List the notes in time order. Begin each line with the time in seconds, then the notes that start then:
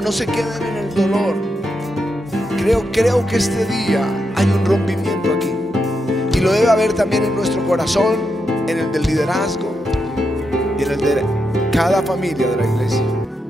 Already playing: G3 D4 F4 A#4
0.27 D3 D4 F4 A#4
0.60 D4 F4 A#4
0.96 G3
1.14 D4 F4 A#4
1.63 D3 D4 F4 A#4
1.96 D4 F4 A#4
2.32 C3 G3 A#3 E4
2.50 G3 A#3 E4
2.99 G2 G3 A#3 E4
3.33 G3 A#3 E4
3.69 C3
3.87 G3 A#3 E4
4.37 G2 G3 A#3 E4
4.70 G3 A#3 E4
5.05 F3 C4 E4 A4
5.24 C4 E4 A4
5.74 C3 C4 E4 A4
6.07 C4 E4 A4
6.43 F3
6.61 C4 E4 A4
7.11 C3 C4 E4 A4
7.45 C4 E4 A4
7.79 F3
7.98 C4 E4 A4
8.48 C3 C4 E4 A4
8.80 C4 E4 A4
9.16 F3
9.34 C4 E4 A4
9.85 C3 C4 E4 A4
10.17 C4 E4 A4
10.52 D3 C4 F4 G4
11.01 C4 F4 G4
11.21 A2
11.54 C4 F4 G4
11.89 D3 C4 F4 G4
12.39 C4 F4 G4
12.58 A2
12.91 C4 F4 G4